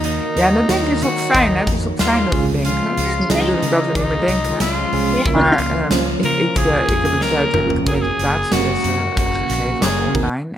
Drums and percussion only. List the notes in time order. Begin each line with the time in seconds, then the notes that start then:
0.04 closed hi-hat
0.37 closed hi-hat
0.69 snare, closed hi-hat, tambourine
1.02 closed hi-hat
1.18 closed hi-hat
1.34 kick, closed hi-hat
1.67 kick, closed hi-hat
1.99 snare, closed hi-hat, tambourine
2.32 kick, open hi-hat
2.65 closed hi-hat
2.97 closed hi-hat
3.30 snare, closed hi-hat, tambourine
3.63 closed hi-hat
3.95 kick, closed hi-hat
4.28 closed hi-hat
4.44 closed hi-hat
4.60 snare, closed hi-hat, tambourine
4.93 open hi-hat
5.25 kick, closed hi-hat
5.58 closed hi-hat
5.91 snare, closed hi-hat, tambourine
6.23 closed hi-hat
6.56 kick, closed hi-hat
6.89 kick, closed hi-hat
7.05 closed hi-hat
7.21 snare
7.54 mid tom
7.70 floor tom
7.86 kick, closed hi-hat
8.19 closed hi-hat
8.52 snare, closed hi-hat, tambourine
8.84 closed hi-hat
9.17 kick, closed hi-hat
9.50 closed hi-hat
9.82 snare, closed hi-hat, tambourine
10.15 kick, crash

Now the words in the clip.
Ja, dat denken is ook fijn, hè? Het is ook fijn dat we denken. Het is niet de bedoeling dat we niet meer denken. Maar ehm, ik, ik, uh, ik heb een tijd heb ik meditatielessen uh, gegeven, ook online.